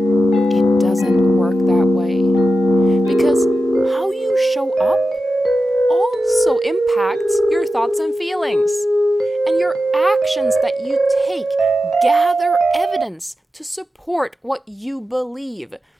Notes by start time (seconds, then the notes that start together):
Already playing: G#3 C#4 F#4 A#4
0.32 G#3 C#4 F#4 B4
0.98 G3 C4
1.03 F4 A#4
2.35 G3 C4 F4 A#4
3.05 C4 F4 G4 G#4 A#4
3.75 C5
4.30 C5
4.77 D#5
5.12 C#5
5.45 B4
6.13 A4
6.47 A#4
7.10 G4
7.15 G#4
8.52 G#4
9.20 C5
9.75 C5
10.22 D#5
10.56 C#5
10.85 C5
10.91 C#5
11.59 E5
11.93 F5
12.61 D#5